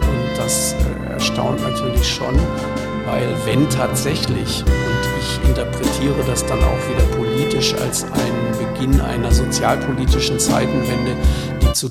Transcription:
0.01 fingered electric bass D2, tine electric piano D3 F3 A3 D4 C5 E5, tonewheel organ F3 C4 D4 E5, saxophone section E4 F4 C5, kick, closed hi-hat
0.41 closed hi-hat
0.79 fingered electric bass C2, kick, closed hi-hat
1.17 fingered electric bass A1, tine electric piano A3 D4 E4 F4 C5, saxophone section D5, closed hi-hat
1.21 cross-stick
1.58 saxophone section D5, closed hi-hat
1.96 fingered electric bass F1, saxophone section B4, kick, closed hi-hat
2.34 fingered electric bass G1, tine electric piano G2 A3 D4 F4 G4 B4, tonewheel organ G3 C4 F4 A4, kick, snare
2.38 saxophone section F4 A4 C5, tine electric piano C5
2.57 snare
2.76 snare
2.93 high tom
3.12 fingered electric bass F1, high tom
3.32 mid tom
3.49 fingered electric bass E1, tine electric piano A3 D4 F4 G4 B4, saxophone section F4 A4, mid tom
3.53 tine electric piano C5, saxophone section D5
3.70 mid tom
3.90 mid tom
4.09 floor tom
4.28 fingered electric bass B1, saxophone section C5, floor tom
4.48 floor tom
4.65 fingered electric bass C2, tine electric piano B2 C3 D4 E4 G4 B4, tonewheel organ E3 B3 D4 A4, saxophone section D4 E4 B4, kick, crash
4.72 tonewheel organ B4
5.05 closed hi-hat
5.44 saxophone section D5, kick, closed hi-hat
5.82 fingered electric bass C2, tine electric piano C3 A#3 D4 E4 A4 C5, tonewheel organ E3 A#3 D4 A4, saxophone section E4 G4 C5, snare, closed hi-hat
6.22 closed hi-hat
6.61 fingered electric bass G1, kick, closed hi-hat
6.97 fingered electric bass F1, tine electric piano F3 G3 E4 G4 B4, tonewheel organ G3 C4 E4 A4, kick, closed hi-hat
7.01 tine electric piano A3, saxophone section C4 E4 A4
7.37 closed hi-hat
7.77 snare, closed hi-hat
8.14 fingered electric bass F1, tine electric piano F3 A3 E4 G4 B5, saxophone section E4 A4, snare, closed hi-hat
8.18 saxophone section C5
8.53 closed hi-hat
8.92 fingered electric bass C2, saxophone section E4 F#4 B4, kick, closed hi-hat
9.30 fingered electric bass D2, tine electric piano D3 A3 D4 E4 F#4 B4, tonewheel organ E3 C4 D4 E4, kick, closed hi-hat
9.37 tine electric piano C4, tonewheel organ F#4
9.69 closed hi-hat
10.07 kick, closed hi-hat
10.12 saxophone section A4
10.45 fingered electric bass D2, tine electric piano A3 D4 E4 F#4 C5, saxophone section E4 F#4 C5, snare, closed hi-hat
10.85 closed hi-hat
11.24 fingered electric bass F#1, saxophone section C5, kick, closed hi-hat
11.62 fingered electric bass G1, tine electric piano G2 G3 C4 D4 F4 B4, tonewheel organ F3 B3 D4 G4, saxophone section F4 D5, kick, closed hi-hat
11.68 tonewheel organ C4, tine electric piano C5

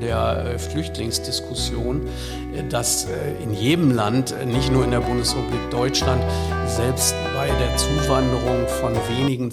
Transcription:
0.08 fingered electric bass E2, steel-string acoustic guitar E3 B3 E4 G4
0.58 steel-string acoustic guitar E3 B3 E4 G4
1.07 steel-string acoustic guitar E3 B3 E4 G4
1.57 fingered electric bass B1, steel-string acoustic guitar B2 F#3 B3 D4 F#4
2.06 steel-string acoustic guitar F#3 B3 D4 F#4
2.30 steel-string acoustic guitar B3 D4 F#4
2.56 steel-string acoustic guitar F#3 B3 D4 F#4
2.81 steel-string acoustic guitar B3 D4 F#4
3.05 fingered electric bass F#1, steel-string acoustic guitar F#2 C#3 F#3 A#3 C#4 F#4
3.54 steel-string acoustic guitar F#3 A#3 C#4 F#4
4.05 steel-string acoustic guitar F#3 A#3 C#4 F#4
4.27 steel-string acoustic guitar F#3 A#3 C#4 F#4
4.52 fingered electric bass B1, steel-string acoustic guitar B2 F#3 B3 D4 F#4, five-string banjo D3 F#4, fiddle D4
4.79 five-string banjo B3
5.01 steel-string acoustic guitar F#3 B3 D4 F#4, fiddle F#4, five-string banjo F#4
5.26 five-string banjo B3, steel-string acoustic guitar B3 D4 F#4, fiddle A4
5.50 steel-string acoustic guitar F#3 B3 D4 F#4, five-string banjo D4, fiddle B4
5.74 steel-string acoustic guitar B3 D4 F#4, fiddle F#4, five-string banjo F#4
5.98 fingered electric bass E2, steel-string acoustic guitar E3 B3 E4 G4, five-string banjo E3 G4, fiddle G4
6.27 five-string banjo G3
6.47 steel-string acoustic guitar E3 B3 E4 G4
6.52 five-string banjo G4
6.76 five-string banjo G3
6.96 steel-string acoustic guitar E3 B3 E4 G4, fiddle B4
7.01 five-string banjo B3
7.22 steel-string acoustic guitar B3 E4 G4, five-string banjo G4
7.47 fingered electric bass C2, steel-string acoustic guitar C3 E3 C4 E4 G4, five-string banjo E3 G4, fiddle D5
7.74 five-string banjo G3
7.95 steel-string acoustic guitar E3 C4 E4 G4, five-string banjo G4
8.21 five-string banjo G3, steel-string acoustic guitar C4 E4 G4
8.45 steel-string acoustic guitar E3 C4 E4 G4, five-string banjo E4, fiddle C5
8.69 steel-string acoustic guitar C4 E4 G4, five-string banjo G4
8.94 fingered electric bass F#1, steel-string acoustic guitar F#2 C#3 F#3 A#3 C#4 A#4, five-string banjo F#3 F#4, fiddle A#4
9.21 five-string banjo A#3

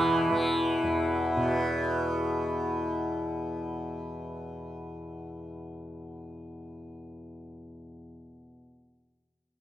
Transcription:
Already playing: tanpura E2 B2 E3, sitar E3
0.31 tanpura E3
0.83 tanpura E2
1.37 tanpura B2

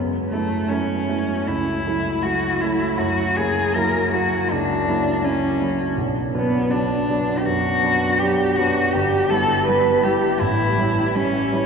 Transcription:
Already playing: grand piano F#2
0.29 grand piano F#3 A3, cello A3
0.33 grand piano E4
0.68 grand piano F#3 A3 E4, cello C#4
1.08 grand piano F#3 A3 E4
1.47 grand piano C#2, cello E4
1.87 grand piano F#3 A3 E4
2.23 grand piano F#3 A3 E4, cello F#4
2.61 grand piano F#3 A3 E4, cello E4
2.98 grand piano F#2, cello F#4
3.37 grand piano F#3 A#3 E4, cello G#4
3.75 grand piano F#3 A#3 E4, cello A#4
4.12 grand piano F#3 A#3 E4, cello F#4
4.51 grand piano C#2, cello D4
4.88 grand piano F#3 A#3 E4
5.24 grand piano F#3 A#3 E4, cello C#4
5.61 grand piano F#3 A#3 E4
5.97 grand piano B1
6.34 grand piano F#3 B3 D4, cello B3
6.71 grand piano F#3 B3 D4, cello D4
7.10 grand piano F#3 B3 D4
7.38 cello G4
7.45 grand piano F#2, cello F#4
7.83 grand piano F#3 B3 D4
8.19 grand piano F#3 B3 D4, cello G4
8.56 grand piano F#3 B3 D4, cello F#4
8.93 grand piano G1, cello G4
9.30 grand piano G3 B3 E4, cello A4
9.66 grand piano G3 B3 E4, cello B4
10.03 grand piano G3 B3 E4, cello G4
10.40 grand piano A1, cello E4
10.78 grand piano G3 C#4 E4
11.15 grand piano G3 C#4 E4, cello C#4
11.52 grand piano G3 C#4 E4

